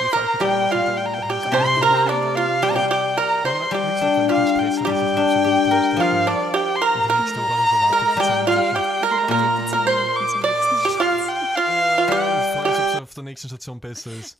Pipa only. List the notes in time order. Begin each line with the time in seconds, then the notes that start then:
Already playing: C5
0.13 A#4
0.41 G4
0.72 F4
1.30 G4
1.53 C5
1.83 A#4
2.09 D4
2.37 F4
2.63 G4
2.76 G4
2.91 G4
3.18 A#4
3.45 C5
3.74 G4
4.29 F4
4.85 G4
6.00 F4
6.27 D4
6.54 G4
6.82 A#4
7.10 A#4
7.93 A#4
8.20 G4
8.47 F4
8.76 G4
9.03 A#4
9.31 A#4
9.73 A#4
9.87 C5
10.44 D5
10.85 G4
11.00 F4
11.57 F4
11.98 F4
12.12 G4
12.65 G4